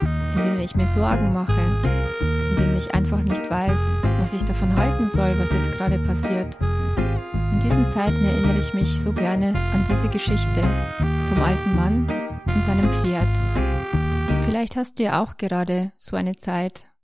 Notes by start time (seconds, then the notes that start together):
0.02 D#2 D#3 D#4
0.21 D#2 A#2
0.37 G3 A#3 D#4 G4 A#4 D#5
0.57 D#2 A#2
0.74 F1 F2 F4
0.94 F2 C3
1.11 G#1 G#2 G#3 C4 F4 G#4 C5 F5
1.48 G#1 G#2 G#4
1.67 F2 C3
1.83 C2 C3 G#3 C4 F4 G#4 A#4 C5 F5
2.03 F2 C3
2.21 D#2 D#3
2.40 D#2 A#2, muted clean electric guitar stroke
2.56 D2 D3 G3 A#3 D#4 G4 A#4 D#5
2.77 D#2 A#2
2.94 D#2 D#3
3.13 D#2 A#2
3.30 G3 A#3 D#4 G4 A#4 D#5
3.50 D#2 A#2
3.67 F1 F2 G#4
3.87 F2 C3
4.03 G#1 G#2 G#3 C4 F4 G4 G#4 C5 F5
4.25 F4
4.40 G#1 G#2
4.60 F2 C3
4.77 C2 C3 G#3 C4 F4 G#4 C5 F5
4.97 F2 C3
5.14 D#2 D#3 A#4
5.33 D#2 A#2, muted clean electric guitar stroke
5.50 D2 D3 G3 A#3 D#4 G4 A#4 D#5
5.70 D#2 A#2
5.87 D#2 D#3
6.06 D#2 A#2
6.23 G3 A#3 D#4 G4 A#4 D#5
6.43 D#2 A#2
6.61 F1 F2 G#4
6.80 F2 C3
6.96 G#1 G#2 G#3 C4 F4 G4 G#4 C5 F5
7.17 F4
7.34 G#1 G#2
7.54 F2 C3
7.69 C2 C3 G#3 C4 F4 G#4 C5 F5
7.90 F2 C3
8.06 D#2 D#3 A#4
8.26 D#2 A#2, muted clean electric guitar stroke
8.43 D2 D3 G3 A#3 D#4 G4 A#4 D#5
8.62 D#2 A#2
8.81 D#2 D#3
8.99 D#2 A#2
9.15 G3 A#3 D#4 G4 A#4 D#5
9.36 D#2 A#2
9.54 F1 F2 F4
9.73 F2 C3
9.89 G#1 G#2 G#3 C4 F4 G#4 C5 F5
10.10 G4
10.27 G#1 G#2 F4
10.46 F2 C3
10.62 C2 C3 G#3 C4 D#4 F4 G#4 C5 F5
10.83 F2 C3
11.00 D#2 D#3 G4
11.19 D#2 A#2, muted clean electric guitar stroke
11.36 D2 D3 G3 A#3 D#4 G4 A#4 D#5
11.57 D#2 A#2
11.73 D#2 D#3
11.94 D#2 A#2
12.08 G3 A#3 D#4 G4 A#4 D#5
12.30 D#2 A#2
12.46 F1 F2 F4
12.67 F2 C3
12.82 G#1 G#2 G#3 C4 F4 G#4 C5 F5
13.04 F4
13.20 G#1 G#2
13.40 F2 C3
13.55 C2 C3 G#3 C4 F4 G4 G#4 C5 F5
13.76 F2 C3
13.93 D#2 D#3
14.11 D#2 A#2, muted clean electric guitar stroke
14.28 D2 D3 G3 A#3 D#4 G4 A#4 D#5
14.48 D#2 A#2